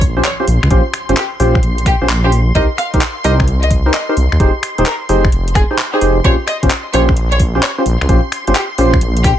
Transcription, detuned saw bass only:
0, 0, Header, 1, 2, 480
1, 0, Start_track
1, 0, Tempo, 461538
1, 735, Time_signature, 4, 2, 24, 8
1, 9765, End_track
2, 0, Start_track
2, 0, Title_t, "Detuned saw bass"
2, 0, Program_c, 0, 39
2, 0, Note_on_c, 0, 34, 80
2, 220, Note_off_c, 0, 34, 0
2, 494, Note_on_c, 0, 34, 100
2, 610, Note_off_c, 0, 34, 0
2, 653, Note_on_c, 0, 37, 98
2, 712, Note_off_c, 0, 37, 0
2, 733, Note_on_c, 0, 34, 97
2, 850, Note_off_c, 0, 34, 0
2, 1133, Note_on_c, 0, 31, 84
2, 1192, Note_off_c, 0, 31, 0
2, 1453, Note_on_c, 0, 34, 83
2, 1650, Note_off_c, 0, 34, 0
2, 1692, Note_on_c, 0, 34, 92
2, 2023, Note_off_c, 0, 34, 0
2, 2092, Note_on_c, 0, 34, 92
2, 2618, Note_off_c, 0, 34, 0
2, 2655, Note_on_c, 0, 36, 98
2, 2771, Note_off_c, 0, 36, 0
2, 3054, Note_on_c, 0, 34, 86
2, 3113, Note_off_c, 0, 34, 0
2, 3375, Note_on_c, 0, 36, 86
2, 4060, Note_off_c, 0, 36, 0
2, 4335, Note_on_c, 0, 36, 101
2, 4451, Note_off_c, 0, 36, 0
2, 4495, Note_on_c, 0, 39, 100
2, 4553, Note_off_c, 0, 39, 0
2, 4575, Note_on_c, 0, 29, 99
2, 4691, Note_off_c, 0, 29, 0
2, 4975, Note_on_c, 0, 27, 83
2, 5033, Note_off_c, 0, 27, 0
2, 5294, Note_on_c, 0, 29, 83
2, 5490, Note_off_c, 0, 29, 0
2, 5537, Note_on_c, 0, 29, 95
2, 5865, Note_off_c, 0, 29, 0
2, 6256, Note_on_c, 0, 29, 100
2, 6451, Note_off_c, 0, 29, 0
2, 6494, Note_on_c, 0, 34, 100
2, 6611, Note_off_c, 0, 34, 0
2, 6893, Note_on_c, 0, 31, 84
2, 6952, Note_off_c, 0, 31, 0
2, 7214, Note_on_c, 0, 34, 84
2, 7899, Note_off_c, 0, 34, 0
2, 8172, Note_on_c, 0, 34, 98
2, 8289, Note_off_c, 0, 34, 0
2, 8333, Note_on_c, 0, 37, 101
2, 8392, Note_off_c, 0, 37, 0
2, 8414, Note_on_c, 0, 34, 99
2, 8530, Note_off_c, 0, 34, 0
2, 8815, Note_on_c, 0, 31, 86
2, 8873, Note_off_c, 0, 31, 0
2, 9134, Note_on_c, 0, 34, 82
2, 9331, Note_off_c, 0, 34, 0
2, 9372, Note_on_c, 0, 34, 92
2, 9703, Note_off_c, 0, 34, 0
2, 9765, End_track
0, 0, End_of_file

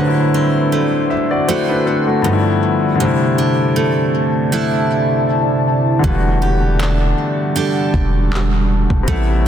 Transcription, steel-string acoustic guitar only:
0, 0, Header, 1, 2, 480
1, 0, Start_track
1, 0, Key_signature, 1, "minor"
1, 0, Tempo, 759494
1, 1897, Time_signature, 4, 2, 24, 8
1, 5985, End_track
2, 0, Start_track
2, 0, Title_t, "Steel-string acoustic guitar"
2, 0, Program_c, 0, 25
2, 0, Note_on_c, 0, 50, 82
2, 0, Note_on_c, 0, 57, 83
2, 0, Note_on_c, 0, 60, 60
2, 215, Note_off_c, 0, 60, 0
2, 217, Note_on_c, 0, 60, 58
2, 269, Note_off_c, 0, 57, 0
2, 457, Note_on_c, 0, 57, 55
2, 935, Note_off_c, 0, 60, 0
2, 936, Note_off_c, 0, 57, 0
2, 939, Note_on_c, 0, 57, 62
2, 942, Note_on_c, 0, 60, 63
2, 946, Note_on_c, 0, 66, 68
2, 1418, Note_on_c, 0, 43, 75
2, 1472, Note_off_c, 0, 60, 0
2, 1474, Note_off_c, 0, 66, 0
2, 1895, Note_off_c, 0, 43, 0
2, 1897, Note_on_c, 0, 48, 82
2, 1916, Note_off_c, 0, 50, 0
2, 2138, Note_on_c, 0, 62, 57
2, 2374, Note_off_c, 0, 57, 0
2, 2377, Note_on_c, 0, 57, 57
2, 2855, Note_off_c, 0, 57, 0
2, 2857, Note_on_c, 0, 57, 61
2, 2859, Note_off_c, 0, 62, 0
2, 2862, Note_on_c, 0, 62, 57
2, 2865, Note_on_c, 0, 64, 68
2, 3816, Note_on_c, 0, 52, 77
2, 3817, Note_off_c, 0, 48, 0
2, 4054, Note_off_c, 0, 64, 0
2, 4056, Note_on_c, 0, 67, 57
2, 4075, Note_off_c, 0, 57, 0
2, 4293, Note_off_c, 0, 62, 0
2, 4295, Note_on_c, 0, 62, 59
2, 4768, Note_off_c, 0, 62, 0
2, 4776, Note_on_c, 0, 62, 62
2, 4777, Note_off_c, 0, 67, 0
2, 4779, Note_on_c, 0, 67, 60
2, 4784, Note_on_c, 0, 69, 68
2, 5737, Note_on_c, 0, 57, 84
2, 5788, Note_off_c, 0, 62, 0
2, 5975, Note_off_c, 0, 67, 0
2, 5985, Note_off_c, 0, 52, 0
2, 5985, Note_off_c, 0, 57, 0
2, 5985, Note_off_c, 0, 69, 0
2, 5985, End_track
0, 0, End_of_file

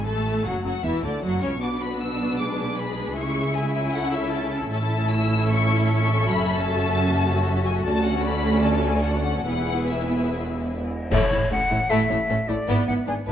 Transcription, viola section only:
0, 0, Header, 1, 2, 480
1, 0, Start_track
1, 0, Key_signature, 3, "major"
1, 0, Tempo, 390371
1, 66, Time_signature, 4, 2, 24, 8
1, 9665, Tempo, 397614
1, 11105, Tempo, 412655
1, 13505, Tempo, 393959
1, 16180, End_track
2, 0, Start_track
2, 0, Title_t, "Viola section"
2, 0, Program_c, 0, 48
2, 55, Note_on_c, 0, 57, 62
2, 534, Note_off_c, 0, 57, 0
2, 538, Note_on_c, 0, 54, 57
2, 771, Note_off_c, 0, 54, 0
2, 785, Note_on_c, 0, 54, 55
2, 883, Note_off_c, 0, 54, 0
2, 1032, Note_on_c, 0, 52, 63
2, 1269, Note_off_c, 0, 52, 0
2, 1276, Note_on_c, 0, 50, 53
2, 1510, Note_on_c, 0, 54, 62
2, 1515, Note_off_c, 0, 50, 0
2, 1745, Note_on_c, 0, 61, 59
2, 1746, Note_off_c, 0, 54, 0
2, 1842, Note_off_c, 0, 61, 0
2, 1991, Note_on_c, 0, 62, 50
2, 1994, Note_on_c, 0, 59, 47
2, 2896, Note_off_c, 0, 59, 0
2, 2936, Note_on_c, 0, 56, 59
2, 3841, Note_off_c, 0, 62, 0
2, 3884, Note_on_c, 0, 64, 59
2, 4797, Note_off_c, 0, 56, 0
2, 4830, Note_on_c, 0, 61, 56
2, 5750, Note_off_c, 0, 61, 0
2, 5756, Note_off_c, 0, 64, 0
2, 5789, Note_on_c, 0, 64, 62
2, 5792, Note_on_c, 0, 61, 62
2, 7673, Note_off_c, 0, 64, 0
2, 7708, Note_on_c, 0, 66, 65
2, 9610, Note_off_c, 0, 61, 0
2, 9646, Note_on_c, 0, 61, 72
2, 11530, Note_off_c, 0, 66, 0
2, 11531, Note_off_c, 0, 61, 0
2, 11577, Note_on_c, 0, 64, 55
2, 11581, Note_on_c, 0, 59, 59
2, 13219, Note_off_c, 0, 64, 0
2, 13221, Note_off_c, 0, 59, 0
2, 13505, Note_on_c, 0, 57, 63
2, 13732, Note_off_c, 0, 57, 0
2, 13750, Note_on_c, 0, 57, 50
2, 13847, Note_off_c, 0, 57, 0
2, 13980, Note_on_c, 0, 57, 47
2, 14077, Note_off_c, 0, 57, 0
2, 14222, Note_on_c, 0, 57, 51
2, 14319, Note_off_c, 0, 57, 0
2, 14455, Note_on_c, 0, 57, 69
2, 14677, Note_off_c, 0, 57, 0
2, 14692, Note_on_c, 0, 57, 51
2, 14790, Note_off_c, 0, 57, 0
2, 14936, Note_on_c, 0, 57, 51
2, 15034, Note_off_c, 0, 57, 0
2, 15170, Note_on_c, 0, 57, 60
2, 15268, Note_off_c, 0, 57, 0
2, 15416, Note_on_c, 0, 59, 71
2, 15645, Note_off_c, 0, 59, 0
2, 15660, Note_on_c, 0, 59, 56
2, 15757, Note_off_c, 0, 59, 0
2, 15900, Note_on_c, 0, 59, 49
2, 15997, Note_off_c, 0, 59, 0
2, 16180, End_track
0, 0, End_of_file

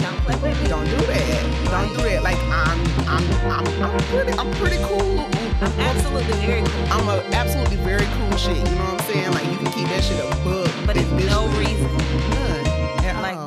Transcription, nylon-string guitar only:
0, 0, Header, 1, 2, 480
1, 0, Start_track
1, 0, Key_signature, -2, "minor"
1, 0, Tempo, 666667
1, 473, Time_signature, 4, 2, 24, 8
1, 9570, End_track
2, 0, Start_track
2, 0, Title_t, "Nylon-string guitar"
2, 0, Program_c, 0, 24
2, 467, Note_on_c, 0, 67, 97
2, 690, Note_off_c, 0, 67, 0
2, 708, Note_on_c, 0, 70, 71
2, 1171, Note_off_c, 0, 70, 0
2, 1188, Note_on_c, 0, 70, 68
2, 1411, Note_off_c, 0, 70, 0
2, 1427, Note_on_c, 0, 75, 103
2, 1660, Note_off_c, 0, 75, 0
2, 1667, Note_on_c, 0, 72, 70
2, 1890, Note_off_c, 0, 72, 0
2, 2388, Note_on_c, 0, 65, 98
2, 2611, Note_off_c, 0, 65, 0
2, 2634, Note_on_c, 0, 67, 73
2, 3094, Note_off_c, 0, 67, 0
2, 3111, Note_on_c, 0, 67, 70
2, 3332, Note_off_c, 0, 67, 0
2, 3351, Note_on_c, 0, 74, 98
2, 3582, Note_off_c, 0, 74, 0
2, 4314, Note_on_c, 0, 65, 100
2, 4534, Note_off_c, 0, 65, 0
2, 4555, Note_on_c, 0, 67, 70
2, 5014, Note_off_c, 0, 67, 0
2, 5029, Note_on_c, 0, 67, 71
2, 5251, Note_off_c, 0, 67, 0
2, 5273, Note_on_c, 0, 74, 100
2, 5503, Note_off_c, 0, 74, 0
2, 6233, Note_on_c, 0, 65, 107
2, 6453, Note_off_c, 0, 65, 0
2, 6470, Note_on_c, 0, 69, 71
2, 6932, Note_off_c, 0, 69, 0
2, 6951, Note_on_c, 0, 69, 73
2, 7172, Note_off_c, 0, 69, 0
2, 7189, Note_on_c, 0, 74, 101
2, 7421, Note_off_c, 0, 74, 0
2, 8151, Note_on_c, 0, 67, 101
2, 8372, Note_off_c, 0, 67, 0
2, 8390, Note_on_c, 0, 70, 77
2, 8852, Note_off_c, 0, 70, 0
2, 8869, Note_on_c, 0, 70, 74
2, 9091, Note_off_c, 0, 70, 0
2, 9108, Note_on_c, 0, 75, 94
2, 9341, Note_off_c, 0, 75, 0
2, 9570, End_track
0, 0, End_of_file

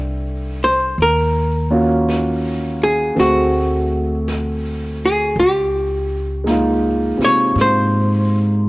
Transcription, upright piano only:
0, 0, Header, 1, 2, 480
1, 0, Start_track
1, 0, Tempo, 1098901
1, 425, Time_signature, 4, 2, 24, 8
1, 3793, End_track
2, 0, Start_track
2, 0, Title_t, "Upright piano"
2, 0, Program_c, 0, 0
2, 0, Control_c, 0, 64, 127
2, 0, Note_on_c, 0, 57, 40
2, 0, Note_on_c, 0, 60, 36
2, 0, Note_on_c, 0, 62, 35
2, 0, Note_on_c, 0, 67, 48
2, 0, Note_on_c, 0, 69, 37
2, 0, Note_on_c, 0, 76, 33
2, 421, Note_off_c, 0, 62, 0
2, 424, Note_off_c, 0, 57, 0
2, 424, Note_off_c, 0, 60, 0
2, 425, Note_off_c, 0, 76, 0
2, 426, Note_off_c, 0, 67, 0
2, 429, Note_off_c, 0, 69, 0
2, 431, Control_c, 0, 64, 0
2, 505, Control_c, 0, 64, 127
2, 743, Note_on_c, 0, 58, 45
2, 746, Note_on_c, 0, 61, 41
2, 748, Note_on_c, 0, 65, 44
2, 749, Note_on_c, 0, 66, 51
2, 1377, Note_on_c, 0, 57, 39
2, 1382, Note_on_c, 0, 60, 35
2, 1385, Note_off_c, 0, 58, 0
2, 1386, Note_off_c, 0, 66, 0
2, 1387, Note_off_c, 0, 61, 0
2, 1388, Note_off_c, 0, 65, 0
2, 1390, Control_c, 0, 64, 0
2, 1392, Note_on_c, 0, 66, 35
2, 1397, Note_on_c, 0, 68, 42
2, 1461, Control_c, 0, 64, 127
2, 2339, Note_off_c, 0, 57, 0
2, 2342, Note_off_c, 0, 60, 0
2, 2347, Note_off_c, 0, 66, 0
2, 2348, Control_c, 0, 64, 0
2, 2349, Note_off_c, 0, 68, 0
2, 2425, Control_c, 0, 64, 127
2, 2813, Note_on_c, 0, 56, 46
2, 2823, Note_on_c, 0, 58, 43
2, 2827, Note_on_c, 0, 63, 44
2, 2838, Note_on_c, 0, 65, 50
2, 3134, Note_on_c, 0, 48, 36
2, 3141, Note_off_c, 0, 65, 0
2, 3148, Note_on_c, 0, 65, 39
2, 3793, Note_off_c, 0, 48, 0
2, 3793, Note_off_c, 0, 56, 0
2, 3793, Note_off_c, 0, 58, 0
2, 3793, Note_off_c, 0, 63, 0
2, 3793, Note_off_c, 0, 65, 0
2, 3793, End_track
0, 0, End_of_file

